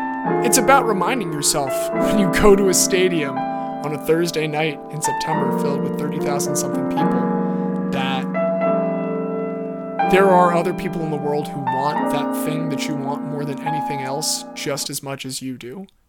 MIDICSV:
0, 0, Header, 1, 2, 480
1, 0, Start_track
1, 0, Tempo, 852273
1, 1118, Time_signature, 4, 2, 24, 8
1, 2552, Tempo, 826446
1, 6392, Tempo, 845070
1, 8503, End_track
2, 0, Start_track
2, 0, Title_t, "Grand piano"
2, 0, Program_c, 0, 0
2, 0, Control_c, 0, 64, 127
2, 0, Note_on_c, 0, 48, 53
2, 0, Note_on_c, 0, 59, 42
2, 0, Note_on_c, 0, 62, 39
2, 0, Note_on_c, 0, 64, 54
2, 0, Note_on_c, 0, 79, 91
2, 0, Note_on_c, 0, 81, 65
2, 137, Note_off_c, 0, 81, 0
2, 137, Note_on_c, 0, 40, 56
2, 147, Note_on_c, 0, 80, 64
2, 148, Note_off_c, 0, 48, 0
2, 150, Note_on_c, 0, 50, 51
2, 152, Note_off_c, 0, 59, 0
2, 157, Note_off_c, 0, 62, 0
2, 157, Note_on_c, 0, 56, 53
2, 159, Control_c, 0, 64, 0
2, 162, Note_off_c, 0, 64, 0
2, 164, Note_off_c, 0, 79, 0
2, 166, Note_on_c, 0, 65, 64
2, 252, Control_c, 0, 64, 127
2, 931, Note_off_c, 0, 80, 0
2, 941, Note_on_c, 0, 76, 75
2, 1084, Note_on_c, 0, 45, 51
2, 1094, Note_off_c, 0, 76, 0
2, 1095, Note_on_c, 0, 52, 42
2, 1103, Note_on_c, 0, 76, 81
2, 1107, Note_on_c, 0, 55, 43
2, 1110, Note_off_c, 0, 40, 0
2, 1116, Note_off_c, 0, 50, 0
2, 1120, Note_off_c, 0, 56, 0
2, 1123, Note_on_c, 0, 59, 43
2, 1124, Note_off_c, 0, 65, 0
2, 1126, Control_c, 0, 64, 0
2, 1132, Note_on_c, 0, 60, 46
2, 1145, Note_on_c, 0, 62, 55
2, 1232, Control_c, 0, 64, 127
2, 1565, Note_off_c, 0, 76, 0
2, 1895, Note_on_c, 0, 79, 80
2, 2519, Note_off_c, 0, 79, 0
2, 2850, Note_on_c, 0, 81, 83
2, 3007, Note_on_c, 0, 82, 96
2, 3014, Note_off_c, 0, 45, 0
2, 3018, Note_on_c, 0, 43, 54
2, 3020, Note_off_c, 0, 52, 0
2, 3026, Note_off_c, 0, 55, 0
2, 3027, Note_on_c, 0, 53, 45
2, 3028, Note_off_c, 0, 81, 0
2, 3034, Note_off_c, 0, 59, 0
2, 3035, Note_on_c, 0, 57, 41
2, 3039, Note_off_c, 0, 60, 0
2, 3040, Control_c, 0, 64, 0
2, 3046, Note_off_c, 0, 62, 0
2, 3046, Note_on_c, 0, 58, 52
2, 3141, Control_c, 0, 64, 127
2, 3513, Note_on_c, 0, 65, 41
2, 3674, Note_on_c, 0, 62, 48
2, 3806, Note_off_c, 0, 65, 0
2, 3830, Note_on_c, 0, 60, 45
2, 3918, Note_off_c, 0, 62, 0
2, 3954, Note_off_c, 0, 82, 0
2, 3969, Note_on_c, 0, 80, 78
2, 3982, Note_off_c, 0, 43, 0
2, 3985, Note_off_c, 0, 58, 0
2, 3985, Note_on_c, 0, 42, 59
2, 3987, Note_off_c, 0, 53, 0
2, 3988, Note_on_c, 0, 52, 54
2, 3991, Note_off_c, 0, 57, 0
2, 3991, Note_on_c, 0, 56, 47
2, 3994, Note_on_c, 0, 58, 68
2, 3998, Control_c, 0, 64, 0
2, 4075, Note_off_c, 0, 60, 0
2, 4113, Control_c, 0, 64, 127
2, 4433, Note_off_c, 0, 80, 0
2, 4766, Note_on_c, 0, 76, 92
2, 4912, Note_off_c, 0, 76, 0
2, 4921, Note_on_c, 0, 76, 88
2, 4929, Note_on_c, 0, 41, 49
2, 4939, Note_on_c, 0, 50, 46
2, 4942, Note_off_c, 0, 42, 0
2, 4944, Note_off_c, 0, 52, 0
2, 4946, Note_off_c, 0, 56, 0
2, 4947, Note_off_c, 0, 58, 0
2, 4950, Note_on_c, 0, 55, 44
2, 4951, Control_c, 0, 64, 0
2, 4958, Note_on_c, 0, 57, 51
2, 5046, Control_c, 0, 64, 127
2, 5390, Note_off_c, 0, 76, 0
2, 5723, Note_on_c, 0, 79, 117
2, 5729, Note_off_c, 0, 50, 0
2, 5738, Note_on_c, 0, 50, 44
2, 5748, Note_off_c, 0, 55, 0
2, 5748, Note_on_c, 0, 53, 38
2, 5757, Note_on_c, 0, 55, 49
2, 6355, Note_off_c, 0, 79, 0
2, 6690, Note_on_c, 0, 81, 82
2, 6834, Note_on_c, 0, 46, 48
2, 6852, Note_on_c, 0, 56, 45
2, 6855, Note_off_c, 0, 41, 0
2, 6857, Note_on_c, 0, 82, 91
2, 6858, Note_off_c, 0, 50, 0
2, 6862, Note_off_c, 0, 81, 0
2, 6863, Note_off_c, 0, 53, 0
2, 6867, Note_off_c, 0, 55, 0
2, 6869, Control_c, 0, 64, 0
2, 6870, Note_off_c, 0, 57, 0
2, 6874, Note_on_c, 0, 60, 43
2, 6895, Note_on_c, 0, 62, 52
2, 6954, Control_c, 0, 64, 127
2, 7823, Note_on_c, 0, 80, 72
2, 7845, Note_off_c, 0, 82, 0
2, 8284, Note_off_c, 0, 80, 0
2, 8503, Note_off_c, 0, 46, 0
2, 8503, Note_off_c, 0, 56, 0
2, 8503, Note_off_c, 0, 60, 0
2, 8503, Note_off_c, 0, 62, 0
2, 8503, End_track
0, 0, End_of_file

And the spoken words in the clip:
It's about reminding yourself when you go to a stadium on a Thursday night in September filled with 30,000 something people that there are other people in the world who want that thing that you want more than anything else just as much as you do.